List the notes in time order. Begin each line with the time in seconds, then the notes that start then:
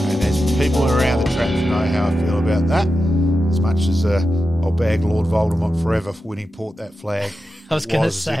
Already playing: G2 G3 A3 B3 C#4 F#4
0.10 shaker
0.21 D2, low conga, shaker
0.36 shaker
0.47 high conga, shaker
0.62 shaker
0.73 A3 B3 C#4 A4, shaker
0.88 shaker
0.99 A3 B3 C#4 E4, high conga, low conga, shaker
1.14 high conga
1.20 G3
1.24 E2 E3 G3 B3 C#4 F#4, kick, crash, high conga
1.29 C#4
1.34 F#4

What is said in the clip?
And as people around the traps know how I feel about that, as much as uh, I'll bag Lord Voldemort forever for winning Port that flag, I was gonna say.